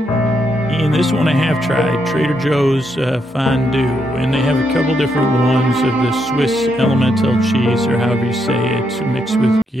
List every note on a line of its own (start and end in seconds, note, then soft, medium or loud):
0.08 3.41 A#1 soft
0.08 0.93 G3 soft
0.92 3.02 F3 soft
0.92 2.27 C4 soft
1.77 3.41 D4 soft
1.77 3.41 A#4 soft
3.45 6.79 C2 soft
3.45 4.29 G3 medium
4.32 5.67 C4 soft
4.32 5.17 D4 medium
5.15 6.41 C4 medium
5.15 6.79 D#4 soft
5.15 6.79 G4 soft
6.40 6.83 A#3 medium
6.82 9.62 G2 soft
6.82 7.64 A3 medium
7.63 9.29 G3 medium
7.63 8.97 A#3 soft
8.47 9.62 D4 soft
8.47 9.62 A4 soft
9.30 9.62 A3 medium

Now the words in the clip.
and this one I have tried, Trader Joe's uh, fondue, and they have a couple different ones of the Swiss elemental cheese, or however you say it, mixed with